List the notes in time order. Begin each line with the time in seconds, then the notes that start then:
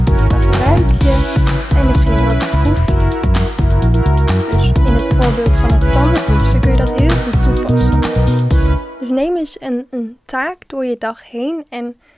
0.07 F#1 C#4 E4 F#4 A#4, kick, closed hi-hat
0.19 G#1, closed hi-hat
0.30 A#1 C#4 E4 F#4 A#4, kick, closed hi-hat
0.42 F#1, closed hi-hat
0.54 snare, clap, closed hi-hat
0.66 F#1, closed hi-hat
0.77 B1, kick, closed hi-hat
0.89 closed hi-hat
1.00 C#2 C#4 E4 B4, kick, closed hi-hat, crash
1.13 closed hi-hat
1.24 closed hi-hat
1.36 C#3, kick, closed hi-hat
1.48 snare, clap, closed hi-hat
1.59 closed hi-hat
1.71 C#2 C#4 E4 B4, kick, closed hi-hat
1.83 closed hi-hat
1.95 C#2, kick, closed hi-hat
2.06 C#4 E4 B4, closed hi-hat
2.18 B1, closed hi-hat
2.30 closed hi-hat
2.41 snare, clap, closed hi-hat
2.53 C#2, closed hi-hat
2.65 F#1, closed hi-hat
2.77 E1, closed hi-hat
2.88 F#1 E4 F#4 A#4, kick, closed hi-hat
3.00 closed hi-hat
3.12 closed hi-hat
3.23 F#2, kick, closed hi-hat
3.35 snare, clap, closed hi-hat
3.47 closed hi-hat
3.58 F#1 E4 F#4 A#4, kick, closed hi-hat
3.70 closed hi-hat
3.82 A#1, closed hi-hat
3.93 E4 F#4 A#4, closed hi-hat
4.05 C#2, closed hi-hat
4.17 closed hi-hat
4.29 F#2, snare, clap, closed hi-hat
4.40 closed hi-hat
4.52 F#1, closed hi-hat
4.64 B1, closed hi-hat
4.75 C#4 E4 B4, kick, closed hi-hat
4.88 closed hi-hat
4.99 closed hi-hat
5.11 C#3, kick, closed hi-hat
5.23 snare, clap, closed hi-hat
5.34 closed hi-hat
5.46 C#2 C#4 E4 G#4, kick, closed hi-hat
5.58 closed hi-hat
5.70 C#2, kick, closed hi-hat
5.81 C#4 E4 B4, closed hi-hat
5.93 B1, closed hi-hat
6.05 closed hi-hat
6.16 snare, clap, closed hi-hat
6.28 C#2, closed hi-hat
6.40 G#1, closed hi-hat
6.51 A#1, closed hi-hat
6.63 B1 B3 D#4 A#4, kick, closed hi-hat
6.75 closed hi-hat
6.87 closed hi-hat
6.98 B2, kick, closed hi-hat
7.10 snare, clap, closed hi-hat
7.22 closed hi-hat
7.33 B1 B3 D#4 F#4, kick, closed hi-hat
7.45 closed hi-hat
7.57 closed hi-hat
7.68 B2 B3 D#4 A#4, closed hi-hat
7.80 B1, closed hi-hat
7.92 C#2, closed hi-hat
8.04 muted fingered electric bass stroke, snare, clap, closed hi-hat
8.15 B1, closed hi-hat
8.27 B2, open hi-hat
8.39 closed hi-hat
8.50 C#2 C#4 E4 B4, kick, open hi-hat